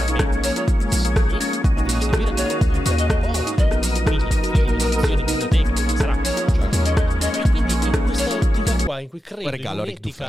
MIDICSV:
0, 0, Header, 1, 7, 480
1, 0, Start_track
1, 0, Tempo, 483871
1, 1634, Time_signature, 4, 2, 24, 8
1, 8800, End_track
2, 0, Start_track
2, 0, Title_t, "Pan flute"
2, 0, Program_c, 0, 75
2, 435, Note_on_c, 0, 73, 91
2, 515, Note_off_c, 0, 73, 0
2, 560, Note_on_c, 0, 73, 77
2, 633, Note_off_c, 0, 73, 0
2, 2355, Note_on_c, 0, 73, 94
2, 2534, Note_off_c, 0, 73, 0
2, 2961, Note_on_c, 0, 75, 92
2, 3034, Note_off_c, 0, 75, 0
2, 3074, Note_on_c, 0, 75, 82
2, 3154, Note_off_c, 0, 75, 0
2, 3557, Note_on_c, 0, 75, 92
2, 3734, Note_off_c, 0, 75, 0
2, 4515, Note_on_c, 0, 70, 91
2, 4595, Note_off_c, 0, 70, 0
2, 4641, Note_on_c, 0, 70, 74
2, 4714, Note_off_c, 0, 70, 0
2, 4754, Note_on_c, 0, 70, 97
2, 5119, Note_off_c, 0, 70, 0
2, 6194, Note_on_c, 0, 73, 92
2, 6373, Note_off_c, 0, 73, 0
2, 6797, Note_on_c, 0, 75, 94
2, 6871, Note_off_c, 0, 75, 0
2, 6917, Note_on_c, 0, 75, 82
2, 6995, Note_off_c, 0, 75, 0
2, 7156, Note_on_c, 0, 75, 91
2, 7235, Note_off_c, 0, 75, 0
2, 7281, Note_on_c, 0, 75, 81
2, 7354, Note_off_c, 0, 75, 0
2, 8116, Note_on_c, 0, 73, 95
2, 8195, Note_off_c, 0, 73, 0
2, 8242, Note_on_c, 0, 73, 77
2, 8314, Note_off_c, 0, 73, 0
2, 8800, End_track
3, 0, Start_track
3, 0, Title_t, "Tonewheel organ"
3, 0, Program_c, 1, 16
3, 0, Note_on_c, 1, 58, 91
3, 0, Note_on_c, 1, 68, 86
3, 0, Note_on_c, 1, 73, 99
3, 1010, Note_off_c, 1, 58, 0
3, 1011, Note_off_c, 1, 68, 0
3, 1011, Note_off_c, 1, 73, 0
3, 1038, Note_on_c, 1, 58, 102
3, 1038, Note_on_c, 1, 73, 110
3, 1039, Note_on_c, 1, 68, 89
3, 1606, Note_off_c, 1, 58, 0
3, 1606, Note_off_c, 1, 68, 0
3, 1606, Note_off_c, 1, 73, 0
3, 1634, Note_on_c, 1, 61, 81
3, 1635, Note_on_c, 1, 66, 74
3, 1635, Note_on_c, 1, 75, 91
3, 2807, Note_off_c, 1, 61, 0
3, 2807, Note_off_c, 1, 66, 0
3, 2807, Note_off_c, 1, 75, 0
3, 2834, Note_on_c, 1, 61, 98
3, 2834, Note_on_c, 1, 75, 103
3, 2835, Note_on_c, 1, 66, 88
3, 3286, Note_off_c, 1, 75, 0
3, 3287, Note_off_c, 1, 61, 0
3, 3287, Note_off_c, 1, 66, 0
3, 3313, Note_on_c, 1, 66, 74
3, 3314, Note_on_c, 1, 61, 85
3, 3315, Note_on_c, 1, 75, 94
3, 3519, Note_off_c, 1, 66, 0
3, 3520, Note_off_c, 1, 61, 0
3, 3520, Note_off_c, 1, 75, 0
3, 3553, Note_on_c, 1, 59, 92
3, 3553, Note_on_c, 1, 70, 84
3, 3553, Note_on_c, 1, 75, 98
3, 4849, Note_off_c, 1, 59, 0
3, 4849, Note_off_c, 1, 70, 0
3, 4849, Note_off_c, 1, 75, 0
3, 4879, Note_on_c, 1, 75, 112
3, 4880, Note_on_c, 1, 59, 102
3, 4880, Note_on_c, 1, 70, 92
3, 5447, Note_off_c, 1, 59, 0
3, 5447, Note_off_c, 1, 70, 0
3, 5447, Note_off_c, 1, 75, 0
3, 5475, Note_on_c, 1, 58, 80
3, 5476, Note_on_c, 1, 68, 73
3, 5476, Note_on_c, 1, 73, 88
3, 6647, Note_off_c, 1, 58, 0
3, 6647, Note_off_c, 1, 68, 0
3, 6648, Note_off_c, 1, 73, 0
3, 6674, Note_on_c, 1, 58, 96
3, 6674, Note_on_c, 1, 68, 88
3, 6675, Note_on_c, 1, 73, 107
3, 7127, Note_off_c, 1, 58, 0
3, 7127, Note_off_c, 1, 68, 0
3, 7127, Note_off_c, 1, 73, 0
3, 7157, Note_on_c, 1, 68, 77
3, 7158, Note_on_c, 1, 58, 83
3, 7158, Note_on_c, 1, 73, 94
3, 7361, Note_off_c, 1, 68, 0
3, 7362, Note_off_c, 1, 58, 0
3, 7362, Note_off_c, 1, 73, 0
3, 7397, Note_on_c, 1, 68, 82
3, 7397, Note_on_c, 1, 73, 99
3, 7398, Note_on_c, 1, 58, 91
3, 8691, Note_off_c, 1, 58, 0
3, 8691, Note_off_c, 1, 68, 0
3, 8691, Note_off_c, 1, 73, 0
3, 8720, Note_on_c, 1, 68, 91
3, 8720, Note_on_c, 1, 73, 108
3, 8721, Note_on_c, 1, 58, 102
3, 8800, Note_off_c, 1, 58, 0
3, 8800, Note_off_c, 1, 68, 0
3, 8800, Note_off_c, 1, 73, 0
3, 8800, End_track
4, 0, Start_track
4, 0, Title_t, "String section"
4, 0, Program_c, 2, 48
4, 0, Note_on_c, 2, 56, 82
4, 0, Note_on_c, 2, 58, 73
4, 0, Note_on_c, 2, 61, 87
4, 1594, Note_off_c, 2, 56, 0
4, 1594, Note_off_c, 2, 61, 0
4, 1629, Note_on_c, 2, 51, 82
4, 1629, Note_on_c, 2, 77, 75
4, 1632, Note_on_c, 2, 66, 89
4, 3513, Note_off_c, 2, 58, 0
4, 3532, Note_off_c, 2, 77, 0
4, 3533, Note_off_c, 2, 51, 0
4, 3534, Note_off_c, 2, 66, 0
4, 3557, Note_on_c, 2, 70, 85
4, 3559, Note_on_c, 2, 63, 90
4, 5456, Note_off_c, 2, 70, 0
4, 5458, Note_off_c, 2, 63, 0
4, 5470, Note_on_c, 2, 56, 81
4, 5472, Note_on_c, 2, 58, 72
4, 5472, Note_on_c, 2, 61, 91
4, 8800, Note_off_c, 2, 56, 0
4, 8800, Note_off_c, 2, 58, 0
4, 8800, Note_off_c, 2, 61, 0
4, 8800, End_track
5, 0, Start_track
5, 0, Title_t, "Kalimba"
5, 0, Program_c, 3, 108
5, 84, Note_on_c, 3, 63, 81
5, 191, Note_off_c, 3, 63, 0
5, 195, Note_on_c, 3, 61, 102
5, 307, Note_off_c, 3, 61, 0
5, 436, Note_on_c, 3, 53, 77
5, 548, Note_off_c, 3, 53, 0
5, 560, Note_on_c, 3, 65, 104
5, 622, Note_off_c, 3, 65, 0
5, 797, Note_on_c, 3, 56, 105
5, 860, Note_off_c, 3, 56, 0
5, 910, Note_on_c, 3, 53, 78
5, 980, Note_off_c, 3, 53, 0
5, 1393, Note_on_c, 3, 61, 99
5, 1513, Note_off_c, 3, 61, 0
5, 1517, Note_on_c, 3, 58, 77
5, 1622, Note_off_c, 3, 58, 0
5, 1758, Note_on_c, 3, 63, 79
5, 1862, Note_off_c, 3, 63, 0
5, 1873, Note_on_c, 3, 58, 81
5, 1941, Note_off_c, 3, 58, 0
5, 1998, Note_on_c, 3, 68, 81
5, 2108, Note_off_c, 3, 68, 0
5, 2114, Note_on_c, 3, 66, 102
5, 2227, Note_off_c, 3, 66, 0
5, 2354, Note_on_c, 3, 58, 77
5, 2467, Note_off_c, 3, 58, 0
5, 2481, Note_on_c, 3, 70, 107
5, 2542, Note_off_c, 3, 70, 0
5, 2719, Note_on_c, 3, 61, 107
5, 2781, Note_off_c, 3, 61, 0
5, 2834, Note_on_c, 3, 58, 80
5, 2902, Note_off_c, 3, 58, 0
5, 3314, Note_on_c, 3, 66, 101
5, 3433, Note_off_c, 3, 66, 0
5, 3439, Note_on_c, 3, 63, 79
5, 3543, Note_off_c, 3, 63, 0
5, 3680, Note_on_c, 3, 59, 78
5, 3783, Note_off_c, 3, 59, 0
5, 3796, Note_on_c, 3, 54, 80
5, 3863, Note_off_c, 3, 54, 0
5, 3921, Note_on_c, 3, 65, 82
5, 4029, Note_off_c, 3, 65, 0
5, 4036, Note_on_c, 3, 63, 100
5, 4148, Note_off_c, 3, 63, 0
5, 4275, Note_on_c, 3, 54, 79
5, 4387, Note_off_c, 3, 54, 0
5, 4399, Note_on_c, 3, 66, 101
5, 4461, Note_off_c, 3, 66, 0
5, 4640, Note_on_c, 3, 58, 102
5, 4702, Note_off_c, 3, 58, 0
5, 4757, Note_on_c, 3, 54, 78
5, 4823, Note_off_c, 3, 54, 0
5, 5236, Note_on_c, 3, 63, 96
5, 5354, Note_off_c, 3, 63, 0
5, 5361, Note_on_c, 3, 59, 81
5, 5464, Note_off_c, 3, 59, 0
5, 5602, Note_on_c, 3, 58, 80
5, 5704, Note_off_c, 3, 58, 0
5, 5716, Note_on_c, 3, 53, 77
5, 5783, Note_off_c, 3, 53, 0
5, 5841, Note_on_c, 3, 63, 78
5, 5950, Note_off_c, 3, 63, 0
5, 5955, Note_on_c, 3, 61, 99
5, 6067, Note_off_c, 3, 61, 0
5, 6197, Note_on_c, 3, 53, 79
5, 6308, Note_off_c, 3, 53, 0
5, 6319, Note_on_c, 3, 65, 103
5, 6381, Note_off_c, 3, 65, 0
5, 6562, Note_on_c, 3, 56, 100
5, 6623, Note_off_c, 3, 56, 0
5, 6674, Note_on_c, 3, 53, 81
5, 6742, Note_off_c, 3, 53, 0
5, 7155, Note_on_c, 3, 61, 98
5, 7273, Note_off_c, 3, 61, 0
5, 7281, Note_on_c, 3, 58, 80
5, 7383, Note_off_c, 3, 58, 0
5, 7520, Note_on_c, 3, 58, 82
5, 7623, Note_off_c, 3, 58, 0
5, 7636, Note_on_c, 3, 53, 79
5, 7703, Note_off_c, 3, 53, 0
5, 7762, Note_on_c, 3, 63, 82
5, 7870, Note_off_c, 3, 63, 0
5, 7878, Note_on_c, 3, 61, 100
5, 7988, Note_off_c, 3, 61, 0
5, 8118, Note_on_c, 3, 53, 77
5, 8229, Note_off_c, 3, 53, 0
5, 8241, Note_on_c, 3, 65, 100
5, 8302, Note_off_c, 3, 65, 0
5, 8479, Note_on_c, 3, 56, 106
5, 8541, Note_off_c, 3, 56, 0
5, 8596, Note_on_c, 3, 53, 81
5, 8662, Note_off_c, 3, 53, 0
5, 8800, End_track
6, 0, Start_track
6, 0, Title_t, "808-style bass"
6, 0, Program_c, 4, 38
6, 0, Note_on_c, 4, 34, 100
6, 506, Note_off_c, 4, 34, 0
6, 916, Note_on_c, 4, 34, 84
6, 1347, Note_off_c, 4, 34, 0
6, 1630, Note_on_c, 4, 34, 103
6, 2425, Note_off_c, 4, 34, 0
6, 2592, Note_on_c, 4, 37, 105
6, 2773, Note_off_c, 4, 37, 0
6, 2837, Note_on_c, 4, 39, 97
6, 3389, Note_off_c, 4, 39, 0
6, 3553, Note_on_c, 4, 34, 103
6, 4347, Note_off_c, 4, 34, 0
6, 4512, Note_on_c, 4, 34, 89
6, 5306, Note_off_c, 4, 34, 0
6, 5473, Note_on_c, 4, 34, 105
6, 6266, Note_off_c, 4, 34, 0
6, 6432, Note_on_c, 4, 37, 102
6, 6613, Note_off_c, 4, 37, 0
6, 6672, Note_on_c, 4, 39, 95
6, 7226, Note_off_c, 4, 39, 0
6, 7392, Note_on_c, 4, 34, 101
6, 8186, Note_off_c, 4, 34, 0
6, 8597, Note_on_c, 4, 34, 82
6, 8800, Note_off_c, 4, 34, 0
6, 8800, End_track
7, 0, Start_track
7, 0, Title_t, "Drums"
7, 78, Note_on_c, 9, 42, 56
7, 83, Note_on_c, 9, 82, 43
7, 177, Note_off_c, 9, 42, 0
7, 182, Note_off_c, 9, 82, 0
7, 192, Note_on_c, 9, 37, 116
7, 192, Note_on_c, 9, 42, 47
7, 193, Note_on_c, 9, 36, 125
7, 197, Note_on_c, 9, 82, 57
7, 291, Note_off_c, 9, 37, 0
7, 291, Note_off_c, 9, 42, 0
7, 292, Note_off_c, 9, 36, 0
7, 296, Note_off_c, 9, 82, 0
7, 322, Note_on_c, 9, 82, 27
7, 422, Note_off_c, 9, 82, 0
7, 432, Note_on_c, 9, 46, 99
7, 438, Note_on_c, 9, 82, 98
7, 531, Note_off_c, 9, 46, 0
7, 537, Note_off_c, 9, 82, 0
7, 558, Note_on_c, 9, 42, 55
7, 563, Note_on_c, 9, 82, 42
7, 657, Note_off_c, 9, 42, 0
7, 662, Note_off_c, 9, 82, 0
7, 672, Note_on_c, 9, 36, 127
7, 674, Note_on_c, 9, 42, 44
7, 679, Note_on_c, 9, 82, 56
7, 771, Note_off_c, 9, 36, 0
7, 773, Note_off_c, 9, 42, 0
7, 779, Note_off_c, 9, 82, 0
7, 804, Note_on_c, 9, 82, 29
7, 904, Note_off_c, 9, 82, 0
7, 912, Note_on_c, 9, 46, 95
7, 917, Note_on_c, 9, 82, 102
7, 1011, Note_off_c, 9, 46, 0
7, 1017, Note_off_c, 9, 82, 0
7, 1039, Note_on_c, 9, 42, 56
7, 1045, Note_on_c, 9, 82, 43
7, 1139, Note_off_c, 9, 42, 0
7, 1144, Note_off_c, 9, 82, 0
7, 1151, Note_on_c, 9, 36, 127
7, 1155, Note_on_c, 9, 37, 107
7, 1155, Note_on_c, 9, 46, 51
7, 1160, Note_on_c, 9, 82, 54
7, 1250, Note_off_c, 9, 36, 0
7, 1254, Note_off_c, 9, 37, 0
7, 1254, Note_off_c, 9, 46, 0
7, 1259, Note_off_c, 9, 82, 0
7, 1286, Note_on_c, 9, 82, 28
7, 1385, Note_off_c, 9, 82, 0
7, 1396, Note_on_c, 9, 46, 93
7, 1401, Note_on_c, 9, 82, 100
7, 1495, Note_off_c, 9, 46, 0
7, 1500, Note_off_c, 9, 82, 0
7, 1521, Note_on_c, 9, 42, 55
7, 1527, Note_on_c, 9, 82, 41
7, 1620, Note_off_c, 9, 42, 0
7, 1626, Note_off_c, 9, 82, 0
7, 1631, Note_on_c, 9, 36, 127
7, 1636, Note_on_c, 9, 42, 43
7, 1641, Note_on_c, 9, 82, 57
7, 1730, Note_off_c, 9, 36, 0
7, 1735, Note_off_c, 9, 42, 0
7, 1741, Note_off_c, 9, 82, 0
7, 1766, Note_on_c, 9, 82, 29
7, 1866, Note_off_c, 9, 82, 0
7, 1874, Note_on_c, 9, 46, 90
7, 1880, Note_on_c, 9, 82, 98
7, 1974, Note_off_c, 9, 46, 0
7, 1979, Note_off_c, 9, 82, 0
7, 2001, Note_on_c, 9, 42, 55
7, 2007, Note_on_c, 9, 82, 42
7, 2100, Note_off_c, 9, 42, 0
7, 2106, Note_off_c, 9, 82, 0
7, 2111, Note_on_c, 9, 36, 122
7, 2117, Note_on_c, 9, 37, 120
7, 2117, Note_on_c, 9, 42, 46
7, 2122, Note_on_c, 9, 82, 60
7, 2210, Note_off_c, 9, 36, 0
7, 2216, Note_off_c, 9, 37, 0
7, 2216, Note_off_c, 9, 42, 0
7, 2222, Note_off_c, 9, 82, 0
7, 2246, Note_on_c, 9, 82, 28
7, 2345, Note_off_c, 9, 82, 0
7, 2355, Note_on_c, 9, 46, 92
7, 2360, Note_on_c, 9, 82, 104
7, 2454, Note_off_c, 9, 46, 0
7, 2459, Note_off_c, 9, 82, 0
7, 2480, Note_on_c, 9, 42, 55
7, 2485, Note_on_c, 9, 82, 43
7, 2579, Note_off_c, 9, 42, 0
7, 2585, Note_off_c, 9, 82, 0
7, 2592, Note_on_c, 9, 36, 127
7, 2593, Note_on_c, 9, 42, 44
7, 2599, Note_on_c, 9, 82, 57
7, 2691, Note_off_c, 9, 36, 0
7, 2692, Note_off_c, 9, 42, 0
7, 2698, Note_off_c, 9, 82, 0
7, 2726, Note_on_c, 9, 82, 29
7, 2825, Note_off_c, 9, 82, 0
7, 2834, Note_on_c, 9, 46, 92
7, 2839, Note_on_c, 9, 82, 104
7, 2933, Note_off_c, 9, 46, 0
7, 2939, Note_off_c, 9, 82, 0
7, 2960, Note_on_c, 9, 42, 58
7, 2966, Note_on_c, 9, 82, 43
7, 3060, Note_off_c, 9, 42, 0
7, 3065, Note_off_c, 9, 82, 0
7, 3073, Note_on_c, 9, 36, 127
7, 3076, Note_on_c, 9, 37, 111
7, 3076, Note_on_c, 9, 42, 43
7, 3082, Note_on_c, 9, 82, 56
7, 3172, Note_off_c, 9, 36, 0
7, 3176, Note_off_c, 9, 37, 0
7, 3176, Note_off_c, 9, 42, 0
7, 3181, Note_off_c, 9, 82, 0
7, 3207, Note_on_c, 9, 82, 28
7, 3306, Note_off_c, 9, 82, 0
7, 3317, Note_on_c, 9, 46, 92
7, 3322, Note_on_c, 9, 82, 98
7, 3416, Note_off_c, 9, 46, 0
7, 3422, Note_off_c, 9, 82, 0
7, 3443, Note_on_c, 9, 42, 55
7, 3449, Note_on_c, 9, 82, 41
7, 3543, Note_off_c, 9, 42, 0
7, 3548, Note_off_c, 9, 82, 0
7, 3553, Note_on_c, 9, 36, 127
7, 3558, Note_on_c, 9, 42, 46
7, 3564, Note_on_c, 9, 82, 57
7, 3652, Note_off_c, 9, 36, 0
7, 3657, Note_off_c, 9, 42, 0
7, 3663, Note_off_c, 9, 82, 0
7, 3684, Note_on_c, 9, 37, 60
7, 3689, Note_on_c, 9, 82, 28
7, 3783, Note_off_c, 9, 37, 0
7, 3788, Note_off_c, 9, 82, 0
7, 3798, Note_on_c, 9, 46, 86
7, 3804, Note_on_c, 9, 82, 100
7, 3897, Note_off_c, 9, 46, 0
7, 3903, Note_off_c, 9, 82, 0
7, 3923, Note_on_c, 9, 42, 56
7, 3929, Note_on_c, 9, 82, 42
7, 4022, Note_off_c, 9, 42, 0
7, 4028, Note_off_c, 9, 82, 0
7, 4033, Note_on_c, 9, 36, 127
7, 4039, Note_on_c, 9, 37, 115
7, 4039, Note_on_c, 9, 42, 47
7, 4044, Note_on_c, 9, 82, 59
7, 4132, Note_off_c, 9, 36, 0
7, 4138, Note_off_c, 9, 37, 0
7, 4138, Note_off_c, 9, 42, 0
7, 4143, Note_off_c, 9, 82, 0
7, 4168, Note_on_c, 9, 82, 28
7, 4267, Note_off_c, 9, 82, 0
7, 4273, Note_on_c, 9, 36, 63
7, 4277, Note_on_c, 9, 46, 90
7, 4283, Note_on_c, 9, 82, 102
7, 4373, Note_off_c, 9, 36, 0
7, 4376, Note_off_c, 9, 46, 0
7, 4382, Note_off_c, 9, 82, 0
7, 4403, Note_on_c, 9, 42, 56
7, 4409, Note_on_c, 9, 82, 42
7, 4502, Note_off_c, 9, 42, 0
7, 4508, Note_off_c, 9, 82, 0
7, 4513, Note_on_c, 9, 36, 127
7, 4518, Note_on_c, 9, 42, 44
7, 4523, Note_on_c, 9, 82, 58
7, 4612, Note_off_c, 9, 36, 0
7, 4617, Note_off_c, 9, 42, 0
7, 4623, Note_off_c, 9, 82, 0
7, 4648, Note_on_c, 9, 82, 28
7, 4747, Note_off_c, 9, 82, 0
7, 4759, Note_on_c, 9, 46, 87
7, 4764, Note_on_c, 9, 82, 97
7, 4858, Note_off_c, 9, 46, 0
7, 4863, Note_off_c, 9, 82, 0
7, 4883, Note_on_c, 9, 42, 58
7, 4889, Note_on_c, 9, 82, 44
7, 4982, Note_off_c, 9, 42, 0
7, 4988, Note_off_c, 9, 82, 0
7, 4993, Note_on_c, 9, 36, 127
7, 4999, Note_on_c, 9, 37, 105
7, 4999, Note_on_c, 9, 46, 50
7, 5004, Note_on_c, 9, 82, 55
7, 5092, Note_off_c, 9, 36, 0
7, 5098, Note_off_c, 9, 37, 0
7, 5098, Note_off_c, 9, 46, 0
7, 5104, Note_off_c, 9, 82, 0
7, 5130, Note_on_c, 9, 82, 28
7, 5229, Note_off_c, 9, 82, 0
7, 5237, Note_on_c, 9, 46, 91
7, 5243, Note_on_c, 9, 82, 99
7, 5337, Note_off_c, 9, 46, 0
7, 5342, Note_off_c, 9, 82, 0
7, 5363, Note_on_c, 9, 42, 55
7, 5369, Note_on_c, 9, 82, 42
7, 5462, Note_off_c, 9, 42, 0
7, 5468, Note_off_c, 9, 82, 0
7, 5473, Note_on_c, 9, 36, 127
7, 5481, Note_on_c, 9, 42, 47
7, 5486, Note_on_c, 9, 82, 52
7, 5572, Note_off_c, 9, 36, 0
7, 5580, Note_off_c, 9, 42, 0
7, 5585, Note_off_c, 9, 82, 0
7, 5610, Note_on_c, 9, 82, 27
7, 5709, Note_off_c, 9, 82, 0
7, 5719, Note_on_c, 9, 46, 90
7, 5725, Note_on_c, 9, 82, 96
7, 5818, Note_off_c, 9, 46, 0
7, 5824, Note_off_c, 9, 82, 0
7, 5842, Note_on_c, 9, 42, 59
7, 5848, Note_on_c, 9, 82, 40
7, 5941, Note_off_c, 9, 42, 0
7, 5947, Note_off_c, 9, 82, 0
7, 5953, Note_on_c, 9, 36, 120
7, 5957, Note_on_c, 9, 37, 109
7, 5957, Note_on_c, 9, 42, 49
7, 5963, Note_on_c, 9, 82, 58
7, 6053, Note_off_c, 9, 36, 0
7, 6057, Note_off_c, 9, 37, 0
7, 6057, Note_off_c, 9, 42, 0
7, 6062, Note_off_c, 9, 82, 0
7, 6088, Note_on_c, 9, 82, 25
7, 6187, Note_off_c, 9, 82, 0
7, 6198, Note_on_c, 9, 46, 92
7, 6203, Note_on_c, 9, 82, 95
7, 6297, Note_off_c, 9, 46, 0
7, 6302, Note_off_c, 9, 82, 0
7, 6322, Note_on_c, 9, 42, 60
7, 6327, Note_on_c, 9, 82, 41
7, 6421, Note_off_c, 9, 42, 0
7, 6426, Note_off_c, 9, 82, 0
7, 6433, Note_on_c, 9, 36, 127
7, 6436, Note_on_c, 9, 42, 47
7, 6442, Note_on_c, 9, 82, 53
7, 6532, Note_off_c, 9, 36, 0
7, 6536, Note_off_c, 9, 42, 0
7, 6541, Note_off_c, 9, 82, 0
7, 6566, Note_on_c, 9, 82, 28
7, 6665, Note_off_c, 9, 82, 0
7, 6675, Note_on_c, 9, 46, 92
7, 6681, Note_on_c, 9, 82, 93
7, 6774, Note_off_c, 9, 46, 0
7, 6780, Note_off_c, 9, 82, 0
7, 6800, Note_on_c, 9, 42, 60
7, 6806, Note_on_c, 9, 82, 43
7, 6899, Note_off_c, 9, 42, 0
7, 6905, Note_off_c, 9, 82, 0
7, 6913, Note_on_c, 9, 36, 122
7, 6915, Note_on_c, 9, 37, 100
7, 6915, Note_on_c, 9, 42, 45
7, 6920, Note_on_c, 9, 82, 54
7, 7012, Note_off_c, 9, 36, 0
7, 7014, Note_off_c, 9, 37, 0
7, 7014, Note_off_c, 9, 42, 0
7, 7019, Note_off_c, 9, 82, 0
7, 7047, Note_on_c, 9, 82, 27
7, 7147, Note_off_c, 9, 82, 0
7, 7155, Note_on_c, 9, 46, 93
7, 7161, Note_on_c, 9, 82, 94
7, 7255, Note_off_c, 9, 46, 0
7, 7260, Note_off_c, 9, 82, 0
7, 7280, Note_on_c, 9, 42, 58
7, 7286, Note_on_c, 9, 82, 42
7, 7379, Note_off_c, 9, 42, 0
7, 7385, Note_off_c, 9, 82, 0
7, 7392, Note_on_c, 9, 36, 121
7, 7395, Note_on_c, 9, 42, 50
7, 7401, Note_on_c, 9, 82, 53
7, 7491, Note_off_c, 9, 36, 0
7, 7494, Note_off_c, 9, 42, 0
7, 7500, Note_off_c, 9, 82, 0
7, 7526, Note_on_c, 9, 82, 27
7, 7625, Note_off_c, 9, 82, 0
7, 7633, Note_on_c, 9, 46, 92
7, 7638, Note_on_c, 9, 82, 92
7, 7732, Note_off_c, 9, 46, 0
7, 7738, Note_off_c, 9, 82, 0
7, 7759, Note_on_c, 9, 42, 61
7, 7764, Note_on_c, 9, 82, 39
7, 7858, Note_off_c, 9, 42, 0
7, 7863, Note_off_c, 9, 82, 0
7, 7873, Note_on_c, 9, 36, 119
7, 7874, Note_on_c, 9, 37, 106
7, 7874, Note_on_c, 9, 42, 50
7, 7880, Note_on_c, 9, 82, 54
7, 7972, Note_off_c, 9, 36, 0
7, 7973, Note_off_c, 9, 37, 0
7, 7973, Note_off_c, 9, 42, 0
7, 7979, Note_off_c, 9, 82, 0
7, 8007, Note_on_c, 9, 82, 26
7, 8106, Note_off_c, 9, 82, 0
7, 8116, Note_on_c, 9, 46, 95
7, 8121, Note_on_c, 9, 82, 98
7, 8215, Note_off_c, 9, 46, 0
7, 8221, Note_off_c, 9, 82, 0
7, 8242, Note_on_c, 9, 42, 59
7, 8247, Note_on_c, 9, 82, 39
7, 8341, Note_off_c, 9, 42, 0
7, 8346, Note_off_c, 9, 82, 0
7, 8354, Note_on_c, 9, 36, 124
7, 8355, Note_on_c, 9, 42, 48
7, 8361, Note_on_c, 9, 82, 52
7, 8453, Note_off_c, 9, 36, 0
7, 8455, Note_off_c, 9, 42, 0
7, 8460, Note_off_c, 9, 82, 0
7, 8488, Note_on_c, 9, 82, 26
7, 8587, Note_off_c, 9, 82, 0
7, 8598, Note_on_c, 9, 46, 90
7, 8603, Note_on_c, 9, 82, 92
7, 8697, Note_off_c, 9, 46, 0
7, 8703, Note_off_c, 9, 82, 0
7, 8724, Note_on_c, 9, 42, 61
7, 8729, Note_on_c, 9, 82, 41
7, 8800, Note_off_c, 9, 42, 0
7, 8800, Note_off_c, 9, 82, 0
7, 8800, End_track
0, 0, End_of_file